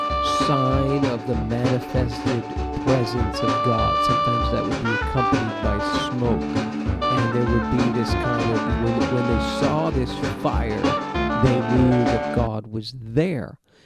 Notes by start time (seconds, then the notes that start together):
0.02 snare
0.08 F#2 D3 A3 D4 F#4 A4 D5, kick, snare
0.24 F#2 D4 F#4 A4, snare
0.33 snare
0.39 D2 A3 D4 F#4 A4, snare, hi-hat pedal
0.56 D4 F#4 A4, snare
0.63 snare
0.70 F#2 D3 A3 D4 F#4 A4, kick, snare
0.86 D4 F#4 A4, muted upright bass stroke, snare
0.95 snare
1.01 A2 A3 D4 F#4 A4, snare, hi-hat pedal
1.17 D4 F#4 A4, muted upright bass stroke, snare
1.25 snare
1.33 D2 D3 A3 D4 F#4 A4, kick, snare
1.48 D4 F#4 A4, snare
1.56 snare
1.63 A2 A3 D4 F#4 A4, snare, hi-hat pedal
1.79 D4 F#4 A4, muted upright bass stroke, snare
1.87 snare
1.94 F#2 D3 A3 D4 F#4 A4, kick, snare
2.09 D4 F#4 A4, muted upright bass stroke, snare
2.18 snare
2.24 A2 A3 D4 F#4 A4, snare, hi-hat pedal
2.40 D4 F#4 A4, muted upright bass stroke, snare
2.49 snare
2.55 F#2 D3 A3 D4 F#4 A4, kick, snare
2.71 D4 F#4 A4, snare
2.79 snare
2.85 D2 A3 D4 F4 F#4, snare, hi-hat pedal
3.01 D4 F#4 A4, muted upright bass stroke, snare
3.09 snare
3.16 F#2 D3 A3 D4 F#4 A4, kick, snare
3.31 D4 F#4 A4 D5, snare
3.40 snare
3.47 A2 A3 D4 F#4 A4, snare, hi-hat pedal
3.62 D4 F#4 A4, snare
3.71 snare
3.78 G1 G3 D4 G4 B4 D5, kick, snare
3.94 D4 G4, snare
4.01 snare
4.08 D2 G3, snare, hi-hat pedal
4.24 D4 G4 B4, muted upright bass stroke, snare
4.32 snare
4.39 B1 G3 D4 G4 B4, kick, snare
4.54 D4 G4 B4, muted upright bass stroke, snare
4.63 snare
4.70 D2 G3 D4 G4 B4, snare, hi-hat pedal
4.84 D4 G4 B4, muted upright bass stroke, snare
4.93 snare
5.00 B1 G3 D4 G4 A4 B4, kick, snare
5.16 B1 D4 G4 B4, snare
5.24 snare
5.31 G1 G3 D4 F#4 G4, snare, hi-hat pedal
5.46 D4 E4 G4 B4, muted upright bass stroke, snare
5.55 snare
5.62 B1 G3 D4 G4 B4, kick, snare
5.77 D4 G4 B4, muted upright bass stroke, snare
5.86 snare
5.92 D2 G3 D4 G4, snare, hi-hat pedal
6.08 D4 G4 B4, muted upright bass stroke, snare
6.17 snare
6.23 D2 D3 A3 D4 F#4 A4, kick, snare
6.39 D4 F#4 A4, snare
6.47 snare
6.54 A2 D3 A3 D4 F#4 A4, snare, hi-hat pedal
6.69 D3 A3 D4 F#4 A4, muted upright bass stroke, snare
6.78 snare
6.85 F#2 D3 A3 B3 D4 F#4 A4, kick, snare
7.01 D4 F#4 A4 D5, snare
7.09 snare
7.15 A2 D3 A3 B3 D4 F#4 A4 C5, snare, hi-hat pedal
7.31 D3 A3 D4 F#4 A4, snare
7.39 snare
7.46 F#2 D3 A3 D4 F#4 A4 C5, kick, snare
7.62 F#2 D4 F#4 A4, snare
7.70 snare
7.77 D2 D3 A3 D4 F4 F#4 A4, snare, hi-hat pedal
7.92 D3 A3 F#4 A4, muted upright bass stroke, snare
7.96 D4
8.01 snare
8.07 F#2 D3 A3 B3 D4 F4 F#4, kick, snare
8.11 A4
8.24 D4 F#4 A4, muted upright bass stroke, snare
8.32 snare
8.38 G#1 D3 A3 B3 D4 F4 F#4, snare, hi-hat pedal
8.42 A4
8.53 D3 A3 D4 F#4 A4, muted upright bass stroke, snare
8.57 D4
8.68 A1 A2 E3 A3 C#4 E4, kick, snare
8.72 A4
8.83 C4 C#4 E4 A4, snare
8.88 A3
8.93 snare
8.99 E2 A2 E3 A3 C#4 E4 A4, snare, hi-hat pedal
9.15 A2 E3 A3 C#4 E4 A4, snare
9.23 snare
9.30 C#2 A2 E3 F#3 A3 C#4 E4 A4, kick, snare
9.46 A3 C#4 E4 A4, snare
9.54 snare
9.61 F#1 A2 F#3 A3 C#4 E4 A4, snare, hi-hat pedal
9.76 A2 E3 A3 C#4 E4 A4, snare
9.84 snare
9.91 G1 G2 D3 G3 D4 G4 B4, kick, snare
10.06 B1 D4 G4 B4, snare
10.15 snare
10.21 G1 G2 D3 G3 D4 G4 B4, snare, hi-hat pedal
10.36 G2 D3 D4 G4 B4, muted upright bass stroke, snare
10.46 snare
10.51 B1 G2 E3 G3 D4 G4 B4, kick, snare
10.68 D4 G4 B4, snare
10.76 snare
10.83 E2 G2 E3 G3 D4 D5, snare, hi-hat pedal
10.99 G2 D3 D4 G4 A4 B4, muted upright bass stroke, snare
11.07 snare
11.14 D2 D3 A3 D4 F4 F#4 A4, kick, snare
11.29 D4 F#4 A4, muted upright bass stroke, snare
11.38 snare
11.44 A2 D3 A3 C4 D4 F#4 A4, snare, hi-hat pedal
11.59 D3 A3 D4 F#4 A4, snare
11.68 snare
11.75 F#2 D3 F3 A3 B3 D4 F#4 A4, kick, snare
11.90 D3 D4 F#4 A4, muted upright bass stroke, snare
11.98 snare
12.05 B1 D3 A3 B3 D4 F#4 A4, snare, hi-hat pedal
12.21 D3 A3 D4 F#4 A4, snare
12.29 snare
12.36 A1 A2 E3 A3 C#4 E4 A4, kick, snare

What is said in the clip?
sign of the manifested presence of God. Sometimes that would be accompanied by smoke. And there would be this kind of when when they saw this fire, they knew that God was there.